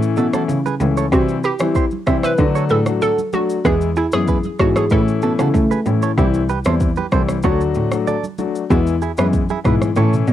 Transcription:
Already playing: cello A2, grand piano E3 A3 C#4 E4
0.03 shaker
0.17 cello B2, clean electric guitar F#4 A4, shaker
0.34 grand piano E3 A3 C#4 E4, clean electric guitar F#4 A4, cross-stick, high conga, shaker
0.49 cello C#3, low conga, shaker
0.66 clean electric guitar G#4 B4, high conga, shaker
0.80 cello C#2, grand piano E3 A3 C#4 E4, high conga, shaker
0.97 clean electric guitar A4 C#5, shaker
1.12 cello C3, grand piano E3 G3 C4 E4, synth pluck F#4, clean electric guitar G4 C5, kick, shaker
1.28 shaker
1.44 synth pluck G4, clean electric guitar G4 B4, shaker
1.59 cello E3, grand piano E3 G3 C4 E4, cross-stick, shaker
1.75 clean electric guitar G4 C5, kick, shaker
1.91 high conga, shaker
2.07 cello C3, grand piano E3 G3 C4 E4, clean electric guitar C5 E5, kick, cross-stick, low conga, shaker
2.23 synth pluck B4, clean electric guitar C5 E5, cross-stick, high conga, shaker
2.37 cello D3, grand piano F#3 A3 D4 F#4, kick, low conga, shaker
2.55 clean electric guitar A4 C#5, shaker
2.69 cello A2, clean electric guitar G#4 B4, synth pluck A4, shaker
2.86 grand piano F#3 A3 D4 F#4, cross-stick, high conga, shaker
3.02 clean electric guitar F#4 A4, synth pluck A4, low conga, shaker
3.18 high conga, shaker
3.33 grand piano F#3 A3 D4 F#4, synth pluck F#4, high conga, shaker
3.50 shaker
3.65 cello E2, grand piano E3 G#3 B3 E4, synth pluck G#4, clean electric guitar G#4 B4, kick, low conga, shaker
3.81 shaker
3.96 synth pluck E4, clean electric guitar E4 G#4, shaker
4.12 cello F#2, grand piano E3 G#3 B3 E4, synth pluck G#4, cross-stick, shaker
4.27 clean electric guitar G#4 B4, kick, shaker
4.43 high conga, shaker
4.59 cello G#2, grand piano E3 G#3 B3 E4, synth pluck F#4, clean electric guitar A4 C#5, kick, cross-stick, low conga, shaker
4.76 synth pluck G#4, clean electric guitar A4 C#5, cross-stick, high conga, shaker
4.90 cello A2, grand piano E3 A3 C#4 E4, clean electric guitar E4 B4, synth pluck A4, kick, low conga, shaker
5.08 shaker
5.22 cello B2, clean electric guitar F#4 A4, shaker
5.39 cello C#3, grand piano E3 A3 C#4 E4, clean electric guitar F#4 A4, cross-stick, high conga, shaker
5.54 cello A3, kick, low conga, shaker
5.71 clean electric guitar G#4 B4, high conga, shaker
5.86 cello A2, grand piano E3 A3 C#4 E4, high conga, shaker
6.02 clean electric guitar A4 C#5, shaker
6.17 cello C2, grand piano E3 G3 C4 E4, clean electric guitar E4 G4, kick, low conga, shaker
6.34 shaker
6.49 clean electric guitar G4 B4, shaker
6.64 cello E2, grand piano E3 G3 C4 E4, clean electric guitar A4 C5, cross-stick, shaker
6.80 kick, shaker
6.96 clean electric guitar G4 B4, high conga, shaker
7.12 cello C2, grand piano E3 G3 C4 E4, clean electric guitar A4 C5, kick, cross-stick, low conga, shaker
7.29 cross-stick, high conga, shaker
7.43 cello D2, grand piano F#3 A3 D4 F#4, clean electric guitar A4 C#5, kick, low conga, shaker
7.61 shaker
7.75 cello A2, shaker
7.92 grand piano F#3 A3 D4 F#4, cross-stick, high conga, shaker
8.07 clean electric guitar A4 D5, low conga, shaker
8.24 high conga, shaker
8.38 grand piano F#3 A3 D4 F#4, high conga, shaker
8.55 shaker
8.70 cello E2, grand piano E3 G#3 B3 E4, clean electric guitar B3 F#4, kick, low conga, shaker
8.87 shaker
9.02 clean electric guitar E4 G#4, shaker
9.17 cello F#2, grand piano E3 G#3 B3 E4, clean electric guitar G#4 B4, cross-stick, shaker
9.33 kick, shaker
9.49 clean electric guitar E4 G#4, high conga, shaker
9.65 cello G#2, grand piano E3 G#3 B3 E4, clean electric guitar G#4 B4, kick, cross-stick, mid tom, low conga, shaker
9.82 cross-stick, high conga, shaker
9.96 cello A2, grand piano E3 A3 C#4 E4, clean electric guitar A4 C#5, low conga, shaker
10.13 mid tom, shaker
10.27 cello B2, shaker

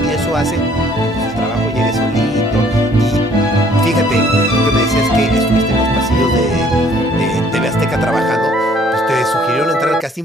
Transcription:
Already playing: viola section B3 D4, violin section E4 E5 G#5
0.16 double bass section E1, cello section E2, viola section B3 D4, violin section E4 E5
0.36 double bass section E1, cello section E2, viola section B3 D4, violin section E4 E5 G#5
0.46 violin section A5
0.55 double bass section E1, cello section E2, viola section B3 D4, violin section E4 E5 B5
0.74 double bass section E1, cello section E2, viola section B3 D4, violin section E4 E5
0.95 double bass section A1, cello section A2, viola section A3 C4, violin section E4 E5 A5
1.15 double bass section A1, cello section A2, viola section A3 C4, violin section E4 E5
1.26 violin section G5
1.35 double bass section A1, cello section A2, viola section A3 C4, violin section E4 E5 F5
1.55 double bass section A1, cello section A2, viola section A3 C4, violin section E4 E5
1.74 double bass section A1, cello section A2, viola section A3 C4, violin section E4 E5 A5
1.94 double bass section A1, cello section A2, viola section A3 C4, violin section E4 E5 G5
2.13 double bass section A1, cello section A2, viola section B3 D4, violin section F4 D5 F5
2.33 double bass section A1, cello section A2, viola section B3 D4, violin section F4 D5
2.43 violin section E5
2.52 double bass section A1, cello section A2, viola section B3 D4, violin section F4 D5
2.72 double bass section A1, cello section A2, viola section B3 D4, violin section F4 D5
2.92 double bass section A1, cello section A2, viola section B3 D4, violin section F4 D5
3.12 double bass section A1, cello section A2, viola section B3 D4, violin section F4 D5
3.32 double bass section G#1, cello section G#2, viola section B3 D4, violin section E4 E5 G#5
3.51 double bass section G#1, cello section G#2, viola section B3 D4, violin section E4 E5
3.71 double bass section G#1, cello section G#2, viola section B3 D4, violin section E4 E5 B5
3.92 double bass section G#1, cello section G#2, viola section B3 D4, violin section E4 E5
4.11 double bass section G#1, cello section G#2, viola section B3 D4, violin section E4 E5 E6
4.31 double bass section G#1, cello section G#2, viola section B3 D4, violin section E4 E5
4.50 double bass section A1, cello section A2, viola section A3 C4, violin section E4 E5 D6
4.71 double bass section A1, cello section A2, viola section A3 C4, violin section E4 E5
4.90 double bass section A1, cello section A2, viola section A3 C4, violin section E4 E5 C6
5.10 double bass section A1, cello section A2, viola section A3 C4, violin section E4 E5 F5
5.30 double bass section A1, cello section A2, viola section A3 C4, violin section E4 E5
5.49 double bass section A1, cello section A2, viola section A3 C4, violin section E4 E5
5.70 cello section C2, double bass section C2, viola section A3 C4, violin section E4 E5 A5
5.90 cello section C2, double bass section C2, viola section A3 C4, violin section E4 E5
6.10 cello section D2, double bass section D2, viola section F3 B3, violin section F4 B4 B5
6.30 cello section D2, double bass section D2, viola section F3 B3, violin section F4 B4
6.50 double bass section E1, cello section E2, viola section E3 B3, violin section E4 B4 G#5
6.70 double bass section E1, cello section E2, viola section E3 B3, violin section E4 B4
6.91 double bass section A1, cello section A2, viola section E3 C4, violin section E4 A4 A5
7.12 double bass section A1, cello section A2, viola section E3 C4, violin section E4 A4
7.32 double bass section A1, cello section A2, viola section E3 C4, violin section E4 A4
7.53 double bass section A1, cello section A2, viola section E3 C4, violin section E4 A4, oboe F5
7.73 double bass section A1, cello section A2, viola section E3 C4, violin section E4 A4, oboe E5
7.93 double bass section A1, cello section A2, viola section E3 C4, violin section E4 A4, oboe G5
8.13 bassoon A2, clarinet C5, oboe A5, flute E6
8.53 oboe B5
8.75 oboe G5
8.94 oboe A5
9.35 bassoon E3, clarinet D5, oboe G#5
9.74 oboe E5
9.93 oboe G#5

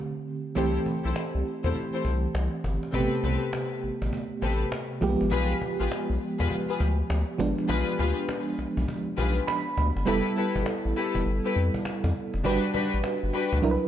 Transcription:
Already playing: fm electric piano D3 A3 C4 G4
0.55 analog synth bass C2, fm electric piano E3 A3 C4 G4, string section E4 G4 A4 C5, cajon bass
0.86 cajon bass
1.04 analog synth bass B1, string section E4 G4 A4 C5, cajon slap
1.16 cajon slap
1.35 analog synth bass C2
1.46 cajon slap
1.64 analog synth bass E2, string section E4 G4 A4 C5, cajon bass
1.75 cajon bass
1.93 string section E4 G4 A4 C5
2.05 analog synth bass C2, cajon bass
2.24 cajon slap
2.35 analog synth bass C2, cajon slap
2.64 analog synth bass G1, cajon bass
2.83 cajon slap
2.93 analog synth bass A1, fm electric piano B2 A3 B3 G4, string section C4 G4 A4 B4, cajon bass
2.99 fm electric piano C3
3.23 analog synth bass C2, string section C4 G4 A4 B4, cajon bass
3.42 cajon slap
3.53 cajon slap
3.83 analog synth bass A1, cajon slap
4.02 analog synth bass A1, cajon bass
4.13 cajon bass
4.42 analog synth bass A1, string section C4 G4 A4 B4, cajon bass
4.61 cajon slap
4.72 cajon slap
5.01 analog synth bass B1, fm electric piano F3 G#3 A#3 G4, cajon bass
5.09 fm electric piano B3
5.21 analog synth bass G#1, cajon slap
5.31 analog synth bass B1, string section F4 G4 G#4 B4, cajon bass
5.61 cajon bass
5.79 analog synth bass A1, string section F4 G4 G#4 B4, cajon slap
5.91 cajon slap
6.10 analog synth bass B1
6.21 cajon slap
6.39 analog synth bass E2, string section F4 G4 G#4 B4, cajon bass
6.51 cajon bass
6.69 string section F4 G4 G#4 B4
6.80 analog synth bass D2, cajon bass
6.99 cajon slap
7.10 analog synth bass D2, cajon slap
7.38 analog synth bass G#1, fm electric piano F3 G#3 B3 D4, cajon bass
7.58 cajon slap
7.68 analog synth bass B1, string section F4 G4 G#4 B4, cajon bass
7.98 analog synth bass D2, string section F4 G4 G#4 B4, cajon bass
8.18 cajon slap
8.29 cajon slap
8.58 analog synth bass B1, cajon slap
8.77 analog synth bass B1, cajon bass
8.88 cajon bass
9.17 analog synth bass B1, string section F4 G4 G#4 B4, cajon bass
9.37 cajon slap
9.47 fm electric piano B5, cajon slap
9.77 analog synth bass D2, cajon bass
9.96 analog synth bass G1, cajon slap
10.06 analog synth bass F1, fm electric piano G3 B3 E4 A4, string section E4 G4 A4 B4, cajon bass
10.26 cajon slap
10.37 string section E4 G4 A4 B4, cajon slap
10.56 analog synth bass G1, cajon bass
10.66 cajon slap
10.85 analog synth bass A1, cajon slap
10.96 string section E4 G4 A4 B4, cajon slap
11.15 analog synth bass F1, cajon bass
11.26 analog synth bass G1, cajon slap
11.45 string section E4 G4 A4 B4, cajon slap
11.56 analog synth bass F2, cajon slap
11.74 cajon bass
11.85 cajon slap
12.04 analog synth bass F2, cajon bass
12.34 analog synth bass F1, cajon slap
12.44 analog synth bass G1, fm electric piano G3 D4 F#4 B4, string section D4 F#4 G4 B4, cajon bass
12.64 cajon slap
12.74 string section D4 F#4 G4 B4, cajon bass
12.93 analog synth bass A1, cajon slap
13.04 cajon slap
13.23 analog synth bass G1, cajon slap
13.33 string section D4 F#4 G4 B4, cajon slap
13.52 analog synth bass D2, cajon bass
13.62 analog synth bass C2, fm electric piano F#3 D4 E4 A#4, cajon bass
13.71 fm electric piano B4
13.83 cajon slap

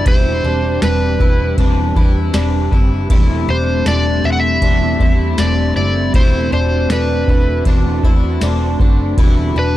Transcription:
Already playing: ambient pad E3 D4 G4
0.05 picked electric bass E1, clean electric guitar E2 E3 G3 C4 G4, ambient pad C4, twelve-string acoustic guitar E4, electric slide guitar C5, kick, ride
0.44 picked electric bass E1, clean electric guitar G3 C4 G4, twelve-string acoustic guitar D4
0.81 picked electric bass E1, clean electric guitar G3 C4 G4, twelve-string acoustic guitar D4, electric slide guitar B4, snare, ride, tambourine
0.85 clean electric guitar B4
1.19 picked electric bass E1, clean electric guitar C4 G4 B4, twelve-string acoustic guitar E4, kick
1.23 clean electric guitar G3
1.57 picked electric bass E1, clean electric guitar E2 E3 G3 C4 G4 B4, twelve-string acoustic guitar D4, kick, ride
1.94 picked electric bass E2, clean electric guitar C4 G4 B4, twelve-string acoustic guitar E4, kick
1.99 clean electric guitar G3
2.33 picked electric bass E1, clean electric guitar G3 C4 G4, twelve-string acoustic guitar D4, snare, ride, tambourine
2.37 clean electric guitar B4
2.71 picked electric bass F#1, clean electric guitar C4 G4 B4, twelve-string acoustic guitar E4, kick
2.76 clean electric guitar G3
3.09 picked electric bass E1, clean electric guitar E2 E3 G3 A3 E4 C5, ambient pad A3, twelve-string acoustic guitar E4, kick, ride
3.46 picked electric bass E1, clean electric guitar G3 E4 C5, twelve-string acoustic guitar D4
3.50 clean electric guitar A3, electric slide guitar C5
3.85 picked electric bass E1, clean electric guitar G3 A3 E4, twelve-string acoustic guitar D4, electric slide guitar D5, snare, ride, tambourine
3.89 clean electric guitar C5
4.22 picked electric bass E1, clean electric guitar G3 E4 C5, twelve-string acoustic guitar E4, electric slide guitar E5
4.27 clean electric guitar A3
4.32 electric slide guitar F#5
4.40 electric slide guitar E5
4.60 picked electric bass E1, clean electric guitar E2 E3 G3 A3 E4 C5, twelve-string acoustic guitar D4, kick, ride
4.98 picked electric bass E2, clean electric guitar G3 E4 C5, twelve-string acoustic guitar E4, kick
5.03 clean electric guitar A3
5.37 picked electric bass E1, clean electric guitar G3 A3 E4, twelve-string acoustic guitar D4, electric slide guitar D5, snare, ride, tambourine
5.41 clean electric guitar C5
5.74 picked electric bass F#1, clean electric guitar G3 E4 C5, twelve-string acoustic guitar E4, electric slide guitar D5
5.79 clean electric guitar A3
6.13 picked electric bass E1, clean electric guitar E2 E3 A3 D4 F#4 C5, ambient pad D4 F#4, twelve-string acoustic guitar E4, electric slide guitar C5, kick, ride
6.50 picked electric bass E1, twelve-string acoustic guitar D4, clean electric guitar D4 F#4 C5, electric slide guitar C5
6.55 clean electric guitar A3
6.88 picked electric bass E1, clean electric guitar A3 D4 F#4, twelve-string acoustic guitar D4, snare, ride, tambourine
6.92 electric slide guitar B4
7.28 picked electric bass E1, clean electric guitar A3 D4 F#4, twelve-string acoustic guitar E4, kick
7.64 picked electric bass E1, clean electric guitar E2 E3 A3 D4 F#4 C5, twelve-string acoustic guitar D4, kick, ride
8.02 picked electric bass E2, clean electric guitar D4 F#4 C5, twelve-string acoustic guitar E4, kick
8.07 clean electric guitar A3
8.40 picked electric bass E1, clean electric guitar A3 D4 F#4, twelve-string acoustic guitar D4, snare, ride, tambourine
8.45 clean electric guitar C5
8.78 picked electric bass F#1, twelve-string acoustic guitar D4, clean electric guitar D4 F#4 C5, kick
8.83 clean electric guitar A3
9.17 picked electric bass E1, clean electric guitar D3 E3 G3 B3 B4, ambient pad E3 B3 G4, twelve-string acoustic guitar E4, kick, ride
9.54 picked electric bass E1, clean electric guitar B3 B4, twelve-string acoustic guitar D4
9.59 clean electric guitar G3, electric slide guitar B4

